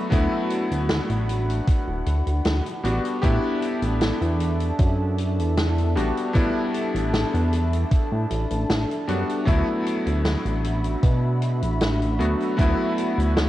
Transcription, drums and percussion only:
0.11 kick loud
0.11 closed hi-hat medium
0.50 closed hi-hat medium
0.71 closed hi-hat medium
0.89 snare loud
0.89 closed hi-hat medium
1.10 closed hi-hat medium
1.29 closed hi-hat medium
1.49 closed hi-hat medium
1.67 kick loud
1.67 closed hi-hat medium
2.06 closed hi-hat medium
2.27 closed hi-hat medium
2.45 snare loud
2.45 closed hi-hat medium
2.66 closed hi-hat medium
2.85 closed hi-hat medium
3.05 closed hi-hat medium
3.23 kick loud
3.23 closed hi-hat medium
3.62 closed hi-hat medium
3.82 closed hi-hat medium
4.01 snare loud
4.01 closed hi-hat medium
4.22 closed hi-hat soft
4.40 closed hi-hat medium
4.61 closed hi-hat medium
4.79 kick loud
4.79 closed hi-hat medium
5.18 closed hi-hat medium
5.39 closed hi-hat medium
5.57 snare loud
5.57 closed hi-hat medium
5.78 closed hi-hat medium
5.97 closed hi-hat medium
6.17 closed hi-hat medium
6.35 kick loud
6.35 closed hi-hat medium
6.74 closed hi-hat medium
6.96 closed hi-hat medium
7.14 snare loud
7.14 closed hi-hat medium
7.34 closed hi-hat soft
7.52 closed hi-hat medium
7.73 closed hi-hat medium
7.91 kick loud
7.91 closed hi-hat medium
8.30 closed hi-hat medium
8.50 closed hi-hat medium
8.70 snare loud
8.70 closed hi-hat medium
8.91 closed hi-hat soft
9.08 closed hi-hat medium
9.29 closed hi-hat medium
9.47 kick loud
9.47 closed hi-hat medium
9.86 closed hi-hat medium
10.07 closed hi-hat medium
10.25 snare loud
10.25 closed hi-hat medium
10.46 closed hi-hat soft
10.64 closed hi-hat medium
10.84 closed hi-hat medium
11.03 kick loud
11.03 closed hi-hat medium
11.42 closed hi-hat medium
11.62 closed hi-hat medium
11.81 snare loud
11.81 closed hi-hat medium
12.02 closed hi-hat soft
12.20 closed hi-hat medium
12.40 closed hi-hat medium
12.59 kick loud
12.59 closed hi-hat medium
12.98 closed hi-hat medium
13.20 closed hi-hat medium
13.37 snare loud
13.37 closed hi-hat medium

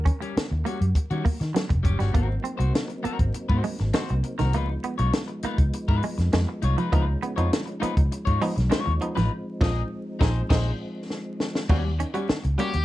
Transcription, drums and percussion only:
0.06 kick medium
0.06 closed hi-hat medium
0.22 closed hi-hat soft
0.37 snare loud
0.37 closed hi-hat loud
0.66 closed hi-hat medium
0.81 closed hi-hat medium
0.95 kick medium
0.95 closed hi-hat medium
1.10 closed hi-hat soft
1.25 kick medium
1.25 open hi-hat medium
1.41 snare soft
1.41 closed hi-hat soft
1.56 snare loud
1.56 closed hi-hat loud
1.70 kick loud
1.70 closed hi-hat soft
1.85 kick medium
1.85 closed hi-hat medium
2.00 snare soft
2.00 closed hi-hat soft
2.14 kick loud
2.14 closed hi-hat medium
2.45 closed hi-hat medium
2.60 closed hi-hat soft
2.75 snare loud
2.75 closed hi-hat medium
2.89 closed hi-hat soft
3.05 closed hi-hat medium
3.19 kick medium
3.19 closed hi-hat soft
3.34 closed hi-hat medium
3.50 kick medium
3.64 open hi-hat medium
3.79 snare soft
3.79 closed hi-hat soft
3.93 snare loud
3.93 closed hi-hat loud
4.09 closed hi-hat soft
4.24 closed hi-hat medium
4.39 snare soft
4.39 closed hi-hat soft
4.53 closed hi-hat medium
4.83 closed hi-hat medium
4.99 closed hi-hat soft
5.13 snare loud
5.13 closed hi-hat loud
5.28 closed hi-hat soft
5.43 closed hi-hat medium
5.58 kick medium
5.58 closed hi-hat medium
5.73 closed hi-hat medium
5.89 kick medium
6.03 open hi-hat medium
6.18 snare soft
6.18 closed hi-hat medium
6.33 snare loud
6.33 closed hi-hat medium
6.62 closed hi-hat medium
6.78 closed hi-hat soft
6.93 kick loud
6.93 closed hi-hat medium
7.23 closed hi-hat medium
7.38 closed hi-hat soft
7.53 snare loud
7.53 closed hi-hat loud
7.67 closed hi-hat soft
7.83 closed hi-hat medium
7.97 kick medium
7.97 closed hi-hat soft
8.12 closed hi-hat medium
8.27 kick medium
8.27 closed hi-hat soft
8.41 open hi-hat medium
8.58 snare soft
8.58 closed hi-hat soft
8.71 snare loud
8.71 closed hi-hat medium
9.02 closed hi-hat medium
9.17 snare soft
9.17 closed hi-hat soft
9.61 kick loud
9.61 snare loud
9.61 crash medium
10.21 kick loud
10.21 snare loud
10.50 kick loud
10.50 snare loud
10.50 crash medium
11.10 snare medium
11.40 snare medium
11.55 snare medium
11.69 kick loud
11.69 crash medium
12.00 closed hi-hat medium
12.14 closed hi-hat soft
12.29 snare loud
12.44 closed hi-hat soft
12.59 closed hi-hat medium
12.74 closed hi-hat medium

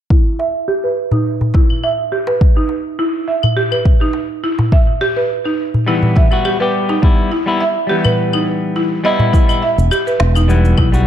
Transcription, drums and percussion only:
0.10 kick loud
0.40 darbuka ka medium
1.11 darbuka dum medium
1.41 darbuka dum medium
1.54 kick medium
1.54 darbuka tek medium
1.70 claves medium
1.83 claves medium
2.27 darbuka tek medium
2.41 kick loud
2.69 darbuka ka medium
3.43 darbuka dum medium
3.43 claves medium
3.71 darbuka ka soft
3.71 claves medium
3.85 kick loud
4.13 darbuka tek medium
4.59 darbuka tek medium
4.59 darbuka dum medium
4.72 kick loud
5.01 darbuka ka medium
5.74 darbuka dum medium
6.03 darbuka dum medium
6.16 kick loud
6.16 darbuka tek medium
6.32 claves soft
6.45 claves medium
6.89 darbuka tek medium
7.03 kick loud
7.32 darbuka ka medium
8.05 darbuka dum medium
8.05 claves medium
8.33 darbuka ka soft
8.33 claves medium
8.76 darbuka tek medium
9.19 darbuka tek medium
9.19 darbuka dum medium
9.34 kick loud
9.34 shaker soft
9.49 claves medium
9.49 shaker soft
9.63 darbuka tek soft
9.79 shaker medium
9.91 claves medium
9.91 shaker soft
10.07 shaker soft
10.20 snare medium
10.35 claves medium
10.35 shaker medium
10.50 shaker soft
10.65 shaker soft
10.78 kick medium
10.78 darbuka tek medium
10.78 claves medium
10.93 darbuka ka medium
10.93 shaker medium

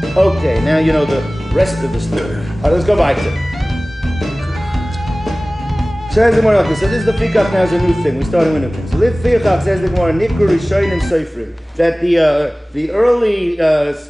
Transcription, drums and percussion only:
0.02 snare medium
0.02 open hi-hat medium
0.37 open hi-hat medium
0.56 kick loud
0.56 open hi-hat medium
0.90 kick medium
0.90 open hi-hat soft
1.08 snare loud
1.08 open hi-hat medium
1.42 open hi-hat soft
1.51 kick medium
1.60 kick medium
1.60 open hi-hat medium
1.93 kick medium
1.93 open hi-hat soft
2.04 snare soft
2.12 snare loud
2.12 open hi-hat medium
2.45 open hi-hat soft
2.64 kick loud
2.64 open hi-hat medium
2.98 kick medium
2.98 open hi-hat soft
3.16 snare medium
3.16 open hi-hat medium
3.51 open hi-hat soft
3.60 kick medium
3.69 kick medium
3.69 open hi-hat medium
4.03 kick medium
4.03 open hi-hat soft
4.21 snare medium
4.21 open hi-hat medium
4.54 open hi-hat medium
4.73 kick medium
4.73 open hi-hat medium
5.06 kick medium
5.06 open hi-hat soft
5.26 snare loud
5.26 open hi-hat medium
5.59 open hi-hat soft
5.70 kick medium
5.79 kick medium
5.79 open hi-hat medium
6.13 kick medium
6.13 open hi-hat soft
6.31 snare loud
6.31 open hi-hat medium
6.65 open hi-hat soft
6.84 kick medium
6.84 open hi-hat medium
7.18 kick medium
7.18 open hi-hat soft
7.37 snare loud
7.37 open hi-hat medium
7.70 open hi-hat soft
7.79 kick medium
7.89 kick medium
7.89 open hi-hat medium
8.22 kick medium
8.22 open hi-hat soft
8.40 snare loud
8.40 open hi-hat medium
8.74 open hi-hat soft
8.91 kick medium
8.91 open hi-hat medium
9.24 kick medium
9.24 open hi-hat soft
9.43 snare loud
9.43 open hi-hat medium
9.77 open hi-hat soft
9.87 kick medium
9.96 kick medium
9.96 open hi-hat medium
10.28 kick medium
10.28 open hi-hat soft
10.39 snare soft
10.47 snare loud
10.47 open hi-hat medium
10.81 open hi-hat soft
10.99 kick medium
10.99 open hi-hat medium

